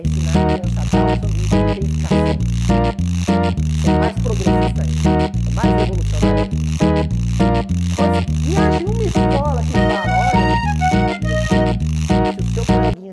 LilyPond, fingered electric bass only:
\new Staff \with { instrumentName = "Fingered electric bass" } { \clef bass \time 4/4 \key ees \minor \tempo 4 = 204 ees,2 bes,,4 bes,,4 | aes,,2 ees,4 ees,4 | bes,,2 f,4 f,4 | ees,2 bes,,4 bes,,4 |
ees,2 bes,,4 bes,,4 | aes,,2 ees,4 ees,4 | bes,,2 f,4 f,4 | ees,2 bes,,4 bes,,4 |
ees,4 bes,,8 r8 bes,,4 bes,,4 | ees,4 bes,,8 r8 bes,,4 bes,,4 | ees,4 bes,,8 r8 bes,,4 bes,,4 | }